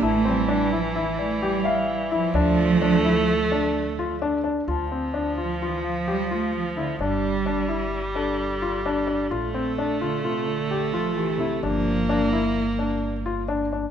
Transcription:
X:1
M:5/4
L:1/8
Q:1/4=129
K:Dm
V:1 name="Celesta"
[ab]4- [ab] d2 e3- | e z8 z | a4- a f4- f | z4 z A4- A |
z8 G2- | G z8 z |]
V:2 name="Grand piano"
E C D E E2 G f2 E | D2 D E2 D2 F D D | F C D F F2 G F2 E | D2 D E2 D2 F D D |
F C D F F2 G F2 E | D2 D E2 D2 F D D |]
V:3 name="Viola" clef=bass
E,8- E,2 | A,8- A, z | F,8- F,2 | G,8- G,2 |
A,8- A,2 | B,8- B, z |]
V:4 name="Cello" clef=bass
A, G,2 F, E, A, G,2 z F,- | F,8 z2 | z3 F, E, F, G, A, F, D, | G,4 z6 |
z3 D, C, D,2 F, E, C, | F,4 z6 |]
V:5 name="Upright bass" clef=bass
A,,,8- A,,,2 | D,,8- D,,2 | D,,8- D,,2 | G,,,8- G,,,2 |
B,,,8- B,,,2 | G,,,8- G,,,2 |]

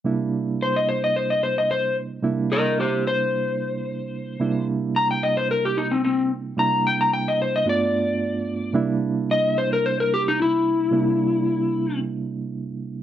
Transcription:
X:1
M:4/4
L:1/16
Q:1/4=110
K:Cmix
V:1 name="Electric slide guitar"
z4 c _e c e c e c e c2 z2 | z2 [B_e]2 [Gc]2 c8- c2- | c2 z2 b g _e c B G _E C C2 z2 | b2 g b g _e c e d8 |
z4 _e2 c B c B G _E =E4- | E8 z8 |]
V:2 name="Reed electric piano"
[C,G,B,DE]16 | [C,G,B,DE]16 | [C,G,B,DE]16 | [C,G,B,DE]8 [G,,A,=B,DF]8 |
[C,G,B,DE]16 | [C,G,B,DE]16 |]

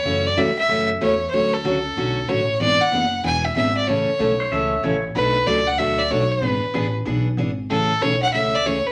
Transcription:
X:1
M:4/4
L:1/16
Q:"Swing" 1/4=188
K:A
V:1 name="Fiddle"
c2 d2 e2 e4 z2 c3- c/2 =c/2 | c2 A8- A2 c4 | d2 f6 g2 e2 e2 d2 | c12 z4 |
B4 d2 f2 e2 d2 c2 B2- | B6 z8 z2 | A4 c2 f2 e2 d2 c2 B2 |]
V:2 name="Electric slide guitar"
z16 | z16 | z16 | z6 =c2 e4 ^c2 z2 |
z16 | z16 | z16 |]
V:3 name="Steel-string acoustic guitar"
[C,E,A,CF]2 z2 [C,E,A,CF]2 z2 [C,E,A,CF]2 z2 [C,E,A,CF]2 z2 | [D,F,A,CF]2 z2 [D,F,A,CF]2 z2 [D,F,A,CF]2 z2 [D,F,A,CF]2 z2 | [E,B,DG]2 z2 [E,B,DG]2 z2 [E,B,DG]2 z2 [E,B,DG]2 z2 | [C,E,A,CA]2 z2 [C,E,A,CA]2 z2 [C,E,A,CA]2 z2 [C,E,A,CA]2 z2 |
[B,,F,A,DF]2 z2 [B,,F,A,DF]2 z2 [B,,F,A,DF]2 z2 [B,,F,A,DF]2 z2 | [E,B,DG]2 z2 [E,B,DG]2 z2 [E,B,DG]2 z2 [E,B,DG]2 z2 | [C,E,A,CG]2 z2 [C,E,A,CG]2 z2 [C,E,A,CG]2 z2 [C,E,A,CG]2 z2 |]
V:4 name="Upright bass" clef=bass
F,,4 =G,,4 F,,4 E,,4 | D,,4 C,,4 B,,,4 A,,,4 | G,,,2 z2 F,,,4 E,,,4 G,,,4 | A,,,2 z2 B,,,4 C,,4 A,,,4 |
B,,,4 C,,4 D,,4 B,,,4 | G,,,2 z2 A,,,4 B,,,4 G,,,4 | A,,,4 B,,,4 C,,4 D,,2 z2 |]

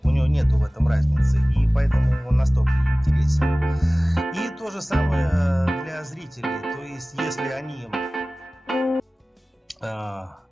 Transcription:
X:1
M:4/4
L:1/16
Q:1/4=80
K:Dm
V:1 name="Clean electric guitar"
z2 [CFA] [CFA] z2 [CFA] [CFA] z2 [CFA] [CFA] z2 [CFA] [CFA] | z2 [CFA] [CFA] z2 [CFA] [CFA] z2 [CFA] [CFA] z2 [CFA] z | z2 [CFA] [CFA] z2 [CFA] [CFA] z2 [CFA] [CFA] z2 [CFA] z |]
V:2 name="Trombone"
z16 | z16 | z12 z2 C2 |]
V:3 name="Fingered electric bass" clef=bass
D,,2 C,, z D,,2 C,,2 A,,,2 C,, z C,,4 | D,,4 E,,2 z4 D,,2 F,,2 z2 | z16 |]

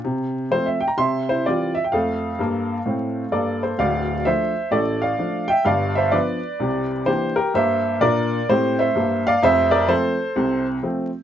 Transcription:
X:1
M:4/4
L:1/16
Q:"Swing" 1/4=128
K:F
V:1 name="Upright piano"
z4 c e g b [ec']2 [Ec]2 [Fd]2 e g | [Af]12 [Ad]2 [Ac]2 | [df]4 [ce]4 [Ad]2 [df]4 [eg]2 | [df]2 [ce]2 [=Bd]6 z2 [Gc]2 [G_B]2 |
[ce]4 [Bd]4 [Gc]2 [ce]4 [df]2 | [ce]2 [Bd]2 [Ac]6 z6 |]
V:2 name="Upright piano" clef=bass
C,4 [F,A,C]4 C,4 [E,G,C]4 | [F,,A,]4 [G,,B,]4 [A,,C]4 [G,,B,]4 | [D,,,D,,]4 [F,A,D]4 [A,,,A,,]4 [F,A,D]4 | [G,,,G,,]4 [F,=B,D]4 [C,,C,]4 [E,_B,D]4 |
[G,,B,]4 [B,,D]4 [A,,C]4 [G,,B,]4 | [F,,,F,,]4 [F,A,C]4 [C,,C,]4 [F,A,C]4 |]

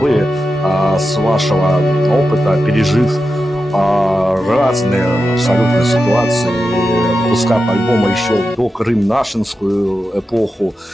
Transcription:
X:1
M:4/4
L:1/16
Q:1/4=56
K:D
V:1 name="Violin"
d12- d2 z2 | [K:F#phr] d2 e2 f2 a2 ^a4 f4 |]
V:2 name="Viola"
F12- F2 z2 | [K:F#phr] B4 d4 c4 ^A2 c2 |]
V:3 name="Violin"
F12- F3 z | [K:F#phr] D F D F D F D F ^A F A F A F A F |]
V:4 name="Cello" clef=bass
D,16 | [K:F#phr] B,,8 ^A,,8 |]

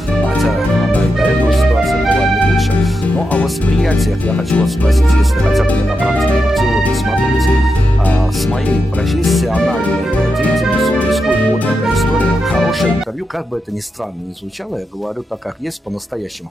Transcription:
X:1
M:4/4
L:1/16
Q:"Swing" 1/4=202
K:Gm
V:1 name="Accordion"
d2 B4 c2 d4 z2 e2- | e2 d2 e2 f4 g6- | g2 z12 z2 | z16 |
d2 B4 c2 d4 z2 e2 | f2 e2 d4 b4 z2 g2 | b8 z8 | z12 z3 z/2 ^c/2 |
d2 B4 c2 d2 e4 c2- | c2 d4 e4 z2 c2 B2- | B2 B4 c2 d4 f2 ^f2 |]
V:2 name="Steel-string acoustic guitar"
[D,F,B,DG]2 [B,DG]2 [D,F,B,DG]2 z2 [D,F,B,DG]2 z2 [D,F,B,DG]2 z2 | [C,G,B,EG]2 [B,EG]2 [C,G,B,EG]2 z2 [C,G,B,EG]2 z2 [C,G,B,EG]2 z2 | [D,F,B,DG]2 [B,DG]2 [D,F,B,DG]2 z2 [D,F,B,DG]2 z2 [D,F,B,DG]2 z2 | [D,F,B,DG]2 [B,DG]2 [D,F,B,DG]2 z2 [D,F,B,DG]2 z2 [D,F,B,DG]2 z2 |
[C,G,B,EG]2 [B,EG]2 [C,G,B,EG]2 z2 [C,G,B,EG]2 z2 [C,G,B,EG]2 z2 | [C,G,B,EG]2 [B,EG]2 [C,G,B,EG]2 z2 [C,G,B,EG]2 z2 [C,G,B,EG]2 z2 | [C,G,B,EG]2 [B,EG]2 [C,G,B,EG]2 z2 [C,G,B,EG]2 z2 [C,G,B,EG]2 z2 | [D,F,B,DG]2 [B,DG]2 [D,F,B,DG]2 z2 [D,F,B,DG]2 z2 [D,F,B,DG]2 z2 |
[E,G,B,DG]2 [B,DG]2 [E,G,B,DG]2 z2 [E,G,B,DG]2 z2 [E,G,B,DG]2 z2 | [D,A,C^FA]2 [CFA]2 [D,A,CFA]2 z2 [D,A,CFA]2 z2 [D,A,CFA]2 z2 | [D,F,B,DG]2 [B,DG]2 [D,F,B,DG]2 z2 [D,F,B,DG]2 z2 [D,F,B,DG]2 z2 |]
V:3 name="Upright bass" clef=bass
G,,,8 A,,,4 B,,,4 | C,,8 G,,,8 | G,,,8 D,,8 | G,,,8 D,,8 |
C,,8 G,,,8 | C,,8 G,,,8 | C,,8 G,,,8 | G,,,8 D,,8 |
E,,8 B,,,8 | D,,8 A,,,8 | G,,,8 D,,8 |]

